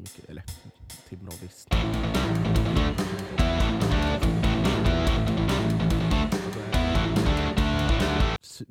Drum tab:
RD |----------------|x-x-x-x-x-x-x-x-|x-x-x-x-x-x-x-x-|x-x-x-x-x-x-x-x-|
HH |x---x---x---x---|----------------|----------------|----------------|
SD |----------------|----o-------o---|--o-o-------o---|----o-------o---|
BD |----------------|o-------o-o-----|o-o--o--o-o---o-|o-------o-o-----|

RD |x-x-x-x-x-x-x-x-|
HH |----------------|
SD |----o-------o---|
BD |o-o--o--o--o--o-|